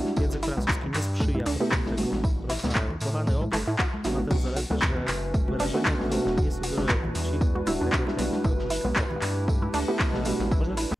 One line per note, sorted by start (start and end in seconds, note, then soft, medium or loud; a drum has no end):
0.05 snare soft
0.05 high conga medium
0.16 0.51 G1 loud
0.16 0.25 E4 medium
0.16 kick loud
0.16 tambourine medium
0.31 snare soft
0.43 0.51 E4 medium
0.43 open hi-hat medium
0.43 tambourine medium
0.57 0.66 B1 medium
0.57 0.60 B3 medium
0.57 high conga medium
0.68 0.89 B1 medium
0.68 kick medium
0.68 snare loud
0.68 clap loud
0.68 tambourine medium
0.84 low conga medium
0.94 1.42 G2 loud
0.94 clap medium
0.94 open hi-hat medium
0.94 tambourine medium
1.20 1.28 A3 medium
1.20 kick loud
1.20 tambourine medium
1.35 1.41 E4 medium
1.35 high conga medium
1.46 1.57 D2 medium
1.46 1.51 D4 loud
1.46 open hi-hat medium
1.60 1.83 A3 medium
1.60 1.83 B3 medium
1.60 1.63 B3 medium
1.60 1.83 E4 medium
1.60 1.83 G4 loud
1.71 kick loud
1.71 snare loud
1.71 clap loud
1.71 tambourine medium
1.86 2.05 A1 medium
1.86 1.96 A3 medium
1.86 1.96 B3 medium
1.86 1.96 E4 medium
1.86 1.96 G4 medium
1.86 snare soft
1.86 high conga medium
1.97 2.15 G3 medium
1.97 2.03 A3 medium
1.97 2.15 B3 medium
1.97 2.15 D4 medium
1.97 2.15 F#4 medium
1.97 open hi-hat medium
1.97 tambourine medium
2.12 2.58 A1 loud
2.12 snare soft
2.12 high conga medium
2.24 2.32 E4 medium
2.24 kick loud
2.24 tambourine medium
2.49 2.58 E4 medium
2.49 snare medium
2.49 open hi-hat loud
2.49 tambourine medium
2.57 snare medium
2.57 tambourine medium
2.64 2.73 D2 medium
2.64 2.66 B3 medium
2.64 snare medium
2.64 tambourine medium
2.64 high conga medium
2.69 snare medium
2.69 tambourine medium
2.75 2.95 D2 medium
2.75 kick loud
2.75 snare loud
2.75 clap loud
2.75 tambourine medium
2.90 low conga medium
3.00 3.48 A2 medium
3.00 open hi-hat medium
3.00 tambourine medium
3.27 3.35 A3 medium
3.27 kick loud
3.27 tambourine medium
3.41 3.48 E4 medium
3.41 high conga medium
3.53 3.64 G1 medium
3.53 3.61 A3 loud
3.53 clap medium
3.53 open hi-hat loud
3.53 tambourine medium
3.67 3.76 A2 medium
3.67 3.72 E4 medium
3.79 3.84 F#4 loud
3.79 kick loud
3.79 snare loud
3.79 clap loud
3.79 tambourine medium
3.94 high conga medium
4.04 4.25 A1 medium
4.04 4.16 G3 medium
4.04 4.16 B3 medium
4.04 4.16 D4 medium
4.04 4.10 E4 medium
4.04 4.16 F#4 medium
4.04 snare loud
4.04 open hi-hat medium
4.04 tambourine medium
4.20 high conga medium
4.31 4.65 B1 loud
4.31 6.36 A3 medium
4.31 6.36 C#4 medium
4.31 6.35 D4 medium
4.31 4.39 F#4 medium
4.31 8.40 F#4 medium
4.31 10.94 B4 medium
4.31 kick loud
4.31 crash medium
4.31 tambourine medium
4.45 snare soft
4.56 4.64 F#4 medium
4.56 open hi-hat loud
4.56 tambourine medium
4.71 4.79 D2 medium
4.71 4.73 B3 medium
4.71 high conga loud
4.82 5.02 E2 medium
4.82 kick loud
4.82 snare loud
4.82 clap loud
4.82 tambourine medium
4.97 low conga medium
5.08 5.55 F#1 medium
5.08 clap medium
5.08 open hi-hat medium
5.08 tambourine medium
5.34 5.42 A3 medium
5.34 kick loud
5.34 tambourine medium
5.48 5.55 F#4 medium
5.48 high conga medium
5.59 5.71 F#1 medium
5.59 5.65 D4 loud
5.59 open hi-hat medium
5.59 open hi-hat loud
5.74 5.97 A3 medium
5.74 5.97 B3 medium
5.74 5.77 B3 medium
5.74 5.97 D4 medium
5.74 5.97 F#4 loud
5.85 kick loud
5.85 snare loud
5.85 clap loud
5.85 tambourine medium
6.00 6.19 A1 medium
6.00 6.10 A3 medium
6.00 6.10 B3 medium
6.00 6.10 D4 medium
6.00 6.10 F#4 medium
6.00 snare medium
6.00 high conga medium
6.11 6.29 A3 medium
6.11 6.17 A3 medium
6.11 6.29 B3 medium
6.11 6.29 D4 medium
6.11 6.29 F#4 medium
6.11 open hi-hat medium
6.11 tambourine medium
6.25 6.72 E1 loud
6.25 snare soft
6.25 high conga medium
6.37 8.42 G3 medium
6.37 10.94 D4 medium
6.37 8.42 E4 medium
6.37 6.45 F#4 medium
6.37 kick loud
6.37 tambourine medium
6.63 6.71 F#4 medium
6.63 open hi-hat loud
6.63 tambourine medium
6.78 6.86 G1 medium
6.78 6.80 D4 medium
6.78 snare soft
6.78 high conga loud
6.89 7.09 A1 medium
6.89 kick loud
6.89 snare loud
6.89 clap loud
6.89 tambourine medium
7.04 low conga medium
7.15 7.62 E2 loud
7.15 open hi-hat loud
7.15 tambourine medium
7.41 7.49 B3 medium
7.41 kick loud
7.41 tambourine medium
7.55 7.62 F#4 medium
7.55 high conga medium
7.67 7.78 D1 medium
7.67 8.04 G3 medium
7.67 8.04 D4 medium
7.67 7.72 E4 loud
7.67 8.04 E4 medium
7.67 8.04 F#4 loud
7.67 open hi-hat loud
7.67 tambourine medium
7.81 7.90 E2 medium
7.81 7.84 D4 medium
7.92 kick loud
7.92 snare loud
7.92 clap loud
7.92 tambourine medium
8.07 8.16 G3 medium
8.07 8.16 D4 medium
8.07 8.16 E4 medium
8.07 8.16 G4 loud
8.07 snare medium
8.07 high conga medium
8.18 8.29 B1 medium
8.18 8.36 G3 medium
8.18 8.24 B3 medium
8.18 8.36 D4 medium
8.18 8.36 E4 medium
8.18 8.36 F#4 medium
8.18 open hi-hat loud
8.18 tambourine medium
8.32 snare soft
8.32 high conga medium
8.44 8.79 G1 loud
8.44 10.24 A3 medium
8.44 8.52 E4 medium
8.44 10.24 E4 medium
8.44 10.24 G4 medium
8.44 kick loud
8.44 tambourine medium
8.59 snare soft
8.70 8.78 E4 medium
8.70 open hi-hat loud
8.70 tambourine medium
8.85 8.93 B1 medium
8.85 8.87 B3 medium
8.85 high conga loud
8.96 9.16 B1 medium
8.96 kick loud
8.96 snare loud
8.96 clap loud
8.96 tambourine medium
9.11 low conga medium
9.22 9.69 G2 loud
9.22 clap medium
9.22 open hi-hat loud
9.22 tambourine medium
9.48 9.56 A3 medium
9.48 kick loud
9.48 tambourine medium
9.62 9.69 E4 medium
9.62 high conga medium
9.74 9.84 D2 medium
9.74 9.79 D4 loud
9.74 open hi-hat loud
9.74 open hi-hat medium
9.88 10.10 A3 medium
9.88 10.10 B3 medium
9.88 9.91 B3 medium
9.88 10.11 E4 medium
9.88 10.11 G4 loud
9.99 kick loud
9.99 snare loud
9.99 clap loud
9.99 tambourine medium
10.13 10.33 A1 medium
10.13 10.24 A3 medium
10.13 10.24 B3 medium
10.13 10.24 E4 medium
10.13 10.24 G4 medium
10.13 snare medium
10.13 high conga medium
10.25 10.43 G3 medium
10.25 10.94 G3 medium
10.25 10.31 A3 medium
10.25 10.43 B3 medium
10.25 10.43 D4 medium
10.25 10.94 E4 medium
10.25 10.94 F#4 medium
10.25 10.43 F#4 medium
10.25 open hi-hat loud
10.25 tambourine medium
10.39 10.86 A1 loud
10.39 snare soft
10.39 high conga medium
10.51 10.59 E4 medium
10.51 kick loud
10.51 tambourine medium
10.77 10.85 E4 medium
10.77 open hi-hat loud
10.77 tambourine medium
10.91 high conga medium